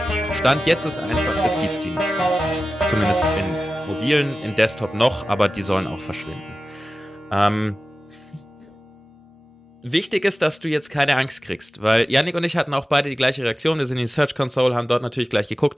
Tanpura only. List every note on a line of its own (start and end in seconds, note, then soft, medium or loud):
0.00 0.53 A#2 medium
0.00 0.99 D#3 medium
0.05 1.94 D#2 medium
0.53 2.42 A#2 medium
0.99 1.48 D#3 medium
1.48 2.89 D#3 medium
1.95 4.64 D#2 medium
2.43 3.22 A#2 medium
2.89 3.70 D#3 medium
3.22 5.12 A#2 medium
3.70 4.17 D#3 medium
4.17 5.57 D#3 medium
4.64 11.79 D#2 medium
5.12 12.27 A#2 medium
5.57 6.05 D#3 medium
6.05 13.20 D#3 medium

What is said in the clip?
Stand jetzt ist einfach, es gibt sie nicht mehr. Zumindest in mobilen, in Desktop noch, aber die sollen auch verschwinden. Ähm, Wichtig ist, dass du jetzt keine Angst kriegst, weil Yannick und ich hatten auch beide die gleiche Reaktion. Wir sind in die Search Console, haben dort natürlich gleich geguckt.